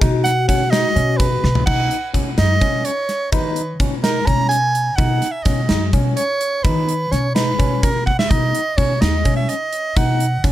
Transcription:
0.01 upright bass B2, tine electric piano D#4, vibraphone F#4, kick, closed hi-hat
0.24 soprano saxophone F#5, snare, closed hi-hat
0.48 tine electric piano C#4, soprano saxophone F#5, kick, closed hi-hat
0.70 tine electric piano D#4, soprano saxophone D#5, snare, closed hi-hat
0.96 upright bass B2, tine electric piano C#4, closed hi-hat
1.17 soprano saxophone B4, kick, closed hi-hat
1.44 upright bass B2, snare
1.55 floor tom
1.66 upright bass B2, tine electric piano D#4, soprano saxophone F#5, kick, crash
1.91 closed hi-hat
2.14 upright bass B2, tine electric piano C#4, kick, closed hi-hat
2.38 upright bass F#2, tine electric piano D#4, soprano saxophone D#5, snare, closed hi-hat
2.61 upright bass B2, tine electric piano C#4, kick, closed hi-hat
2.85 soprano saxophone C#5, closed hi-hat
3.09 snare, closed hi-hat
3.32 upright bass D#3, tine electric piano D#4, soprano saxophone B4, kick, closed hi-hat
3.56 closed hi-hat
3.80 upright bass B2, tine electric piano C#4, kick, closed hi-hat
4.03 tine electric piano D#4, soprano saxophone A#4, snare, closed hi-hat
4.26 upright bass B2, tine electric piano C#4, soprano saxophone A#5, kick, closed hi-hat
4.49 soprano saxophone G#5, closed hi-hat
4.75 closed hi-hat
4.96 upright bass B2, tine electric piano D#4, soprano saxophone F#5, kick, closed hi-hat
5.22 snare, closed hi-hat
5.31 soprano saxophone E5
5.43 upright bass B2, tine electric piano C#4, soprano saxophone D#5, kick, snare, closed hi-hat
5.69 upright bass F#2, tine electric piano D#4, snare, closed hi-hat
5.93 upright bass B2, tine electric piano C#4, kick, closed hi-hat
6.16 soprano saxophone C#5, closed hi-hat
6.41 closed hi-hat
6.64 upright bass D#3, tine electric piano D#4, soprano saxophone B4, kick, closed hi-hat
6.89 closed hi-hat
7.11 upright bass B2, tine electric piano C#4, soprano saxophone C#5, snare, closed hi-hat
7.35 tine electric piano D#4, soprano saxophone B4, snare, closed hi-hat
7.59 upright bass B2, tine electric piano C#4, kick, closed hi-hat
7.83 soprano saxophone A#4, kick, closed hi-hat
8.06 soprano saxophone F#5, kick
8.19 soprano saxophone E5, snare
8.30 upright bass B2, tine electric piano D#4, soprano saxophone D#5, kick, closed hi-hat
8.55 closed hi-hat
8.77 upright bass B2, tine electric piano C#4, soprano saxophone C#5, kick, closed hi-hat
9.01 upright bass D#2, tine electric piano D#4, soprano saxophone D#5, snare, closed hi-hat
9.25 upright bass B2, tine electric piano C#4, kick, closed hi-hat
9.36 soprano saxophone E5
9.49 soprano saxophone D#5, closed hi-hat
9.73 closed hi-hat
9.96 upright bass B2, tine electric piano D#4, soprano saxophone F#5, kick, closed hi-hat
10.20 closed hi-hat
10.44 upright bass B2, tine electric piano C#4, kick, snare, closed hi-hat

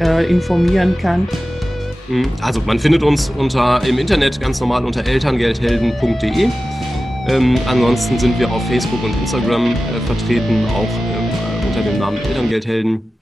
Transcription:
0.04 fingered electric bass E1, lead electric guitar B4, kick, crash
0.68 fingered electric bass F1, kick, crash
1.29 fingered electric bass E1, lead electric guitar B4, crash
1.33 snare
1.62 fingered electric bass G1, kick
1.79 snare
1.92 crash
2.24 fingered electric bass A1, kick
2.56 fingered electric bass C2, kick, crash
3.18 fingered electric bass C2, kick, crash
3.80 fingered electric bass C2, snare, crash
4.12 fingered electric bass D2, kick
4.43 fingered electric bass C2, kick, crash
5.06 fingered electric bass C2, kick, crash
5.67 fingered electric bass C2, lead electric guitar D5, kick, crash
6.00 lead electric guitar E5
6.31 fingered electric bass C2, lead electric guitar G5, snare
6.49 snare
6.64 fingered electric bass D2
6.81 snare
6.93 fingered electric bass C2, lead electric guitar G5, mid tom
7.26 lead electric guitar F#5, snare
7.41 floor tom
7.55 fingered electric bass A1, distorted electric guitar A2 E3 A3, tonewheel organ E3 A3, lead electric guitar E5, kick, crash
7.59 tonewheel organ B4
7.86 lead electric guitar F5
8.19 fingered electric bass A#1, distorted electric guitar A#2 F3 A#3, tonewheel organ A#3 F4, kick, crash
8.23 tonewheel organ C5
8.50 lead electric guitar G5
8.79 fingered electric bass A1, distorted electric guitar A2 E3 A3, tonewheel organ A3 E4 B4, lead electric guitar A5, crash
8.85 snare
9.11 fingered electric bass C2, distorted electric guitar C3 G3 C4, kick
9.43 lead electric guitar E5, crash
9.74 fingered electric bass D2, distorted electric guitar D3 A3 D4, kick
10.06 fingered electric bass A1, distorted electric guitar A2 E3 A3, kick, crash
10.38 lead electric guitar D5
10.68 fingered electric bass A#1, distorted electric guitar A#2 F3 A#3, tonewheel organ A#3 F4 C5, lead electric guitar E5, kick, crash
10.98 lead electric guitar F5
11.28 fingered electric bass A1, distorted electric guitar A2 E3 A3, tonewheel organ A3 E4 B4, lead electric guitar E5, crash
11.34 snare
11.62 fingered electric bass C2, distorted electric guitar C3 G3 C4, kick
11.82 snare
11.89 lead electric guitar D5
11.95 crash
12.24 fingered electric bass D2, distorted electric guitar D3 A3 D4, kick

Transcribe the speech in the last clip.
äh, informieren kann? Mhm. Also man findet uns unter im Internet ganz normal unter elterngeldhelden.de. Ähm, ansonsten sind wir auf Facebook und Instagram äh, vertreten, auch ähm, unter dem Namen Elterngeldhelden.